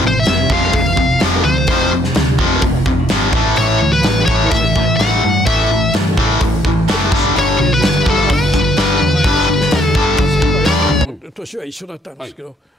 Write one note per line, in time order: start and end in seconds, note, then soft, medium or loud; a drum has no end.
0.04 0.24 A1 medium
0.04 0.25 F2 medium
0.04 0.26 C3 medium
0.04 0.18 C5 medium
0.19 0.52 E5 medium
0.26 0.47 F1 medium
0.26 0.49 F2 medium
0.26 0.50 C3 medium
0.26 snare loud
0.26 open hi-hat soft
0.50 0.71 F1 medium
0.50 0.73 F2 medium
0.50 0.74 C3 medium
0.50 0.74 F3 medium
0.50 0.74 F5 medium
0.50 kick medium
0.73 1.15 F1 medium
0.73 0.96 F2 medium
0.73 0.96 C3 medium
0.73 1.19 F5 medium
0.73 kick loud
0.73 open hi-hat soft
0.97 1.19 F2 medium
0.97 1.19 C3 medium
0.97 kick medium
1.20 1.42 F1 medium
1.20 1.44 F2 medium
1.20 1.44 C3 medium
1.20 1.44 F3 medium
1.20 snare medium
1.20 open hi-hat soft
1.44 1.65 D2 medium
1.44 1.67 F2 medium
1.44 1.68 C3 medium
1.44 1.89 C5 medium
1.67 2.09 F1 medium
1.67 1.91 F2 medium
1.67 1.92 C3 medium
1.67 1.92 F3 medium
1.67 kick medium
1.67 open hi-hat soft
1.92 2.14 F2 medium
1.92 2.14 C3 medium
2.04 snare soft
2.15 2.37 D2 medium
2.15 2.37 F2 medium
2.15 2.38 C3 medium
2.15 snare loud
2.15 open hi-hat soft
2.39 2.60 F1 medium
2.39 2.62 F2 medium
2.39 2.62 C3 medium
2.39 2.62 F3 medium
2.39 kick medium
2.62 2.83 F1 medium
2.62 2.85 F2 medium
2.62 2.85 C3 medium
2.62 kick medium
2.62 open hi-hat soft
2.86 3.07 F1 medium
2.86 3.08 F2 medium
2.86 3.08 C3 medium
2.86 kick medium
3.09 3.31 G#1 medium
3.09 3.33 F2 medium
3.09 3.33 C3 medium
3.09 3.33 F3 medium
3.09 snare medium
3.09 open hi-hat soft
3.33 3.54 A1 medium
3.33 3.56 A2 medium
3.33 3.57 E3 medium
3.33 3.57 A3 medium
3.33 kick medium
3.56 3.78 A1 medium
3.56 3.80 A2 medium
3.56 3.80 E3 medium
3.56 3.80 A3 medium
3.56 3.92 C#5 medium
3.56 open hi-hat soft
3.81 4.02 D2 medium
3.81 4.02 A2 medium
3.81 4.03 E3 medium
3.93 4.25 B4 medium
4.03 4.26 A1 medium
4.03 4.26 A2 medium
4.03 4.27 E3 medium
4.03 snare medium
4.03 open hi-hat soft
4.26 4.49 A1 medium
4.26 4.51 A2 medium
4.26 4.51 E3 medium
4.26 4.51 A3 medium
4.26 4.49 C#5 medium
4.26 kick medium
4.51 4.93 A1 medium
4.51 4.74 A2 medium
4.51 4.74 E3 medium
4.51 4.96 E5 medium
4.51 kick loud
4.51 open hi-hat medium
4.76 4.97 A2 medium
4.76 4.98 E3 medium
4.76 kick medium
4.97 5.20 A1 medium
4.97 5.21 A2 medium
4.97 5.22 E3 medium
4.97 5.22 A3 medium
4.97 5.46 F#5 loud
4.97 open hi-hat soft
5.01 snare medium
5.23 5.44 G2 medium
5.23 5.44 A2 medium
5.23 5.45 E3 medium
5.46 5.88 A1 medium
5.46 5.69 A2 medium
5.46 5.69 E3 medium
5.46 5.69 A3 loud
5.46 5.90 E5 medium
5.46 kick loud
5.46 open hi-hat soft
5.71 5.92 A2 medium
5.71 5.92 E3 medium
5.94 6.14 G2 medium
5.94 6.16 A2 medium
5.94 6.16 E3 medium
5.94 snare loud
5.94 open hi-hat soft
6.17 6.38 A1 medium
6.17 6.40 A2 medium
6.17 6.40 E3 medium
6.17 6.41 A3 medium
6.17 kick medium
6.41 6.62 A1 medium
6.41 6.63 A2 medium
6.41 6.63 E3 medium
6.41 kick loud
6.41 open hi-hat medium
6.65 6.85 A1 medium
6.65 6.87 A2 medium
6.65 6.87 E3 medium
6.65 kick medium
6.88 7.11 A2 medium
6.88 7.11 E3 medium
6.88 7.11 A3 medium
6.88 snare loud
6.88 open hi-hat soft
7.12 7.33 G1 medium
7.12 7.35 G2 medium
7.12 7.35 D3 medium
7.12 7.35 G3 loud
7.12 kick loud
7.36 7.56 G1 medium
7.36 7.58 G2 medium
7.36 7.58 D3 medium
7.36 7.58 G3 medium
7.36 7.70 C#5 loud
7.36 open hi-hat soft
7.59 7.80 B1 medium
7.59 7.81 G2 medium
7.59 7.82 D3 medium
7.74 8.05 B4 medium
7.82 8.04 G1 medium
7.82 8.04 G2 medium
7.82 8.05 D3 medium
7.82 snare medium
7.82 open hi-hat soft
8.06 8.27 G1 medium
8.06 8.29 G2 medium
8.06 8.29 D3 medium
8.06 8.29 G3 loud
8.06 8.32 A4 medium
8.06 kick medium
8.30 8.71 G1 medium
8.30 8.51 G2 medium
8.30 8.52 D3 medium
8.30 9.82 B4 medium
8.30 kick loud
8.30 open hi-hat soft
8.54 8.75 G2 medium
8.54 8.75 D3 medium
8.54 kick medium
8.77 8.98 G1 medium
8.77 9.00 G2 medium
8.77 9.00 D3 medium
8.77 9.00 G3 medium
8.77 snare medium
8.77 open hi-hat soft
9.02 9.22 E2 medium
9.02 9.23 G2 medium
9.02 9.23 D3 medium
9.24 9.66 G1 medium
9.24 9.47 G2 medium
9.24 9.48 D3 medium
9.24 9.48 G3 medium
9.24 kick loud
9.24 open hi-hat soft
9.49 9.70 G2 medium
9.49 9.70 D3 medium
9.61 snare soft
9.71 9.93 E2 medium
9.71 9.93 G2 medium
9.71 9.93 D3 medium
9.71 snare loud
9.71 open hi-hat soft
9.82 10.64 A4 medium
9.95 10.16 G1 medium
9.95 10.18 G2 medium
9.95 10.18 D3 medium
9.95 10.18 G3 medium
9.95 kick medium
10.17 10.39 G1 medium
10.17 10.40 G2 medium
10.17 10.40 D3 medium
10.17 kick loud
10.17 open hi-hat soft
10.42 10.63 G1 medium
10.42 10.64 G2 medium
10.42 10.65 D3 medium
10.42 kick medium
10.65 10.87 E2 medium
10.65 10.89 G2 medium
10.65 10.89 D3 medium
10.65 10.89 G3 medium
10.65 10.99 D5 medium
10.65 snare medium
10.65 open hi-hat soft
10.89 11.06 D2 medium
10.89 11.06 G2 medium
10.89 11.06 D3 medium
10.89 high tom soft
10.99 11.06 C#5 medium
10.99 floor tom medium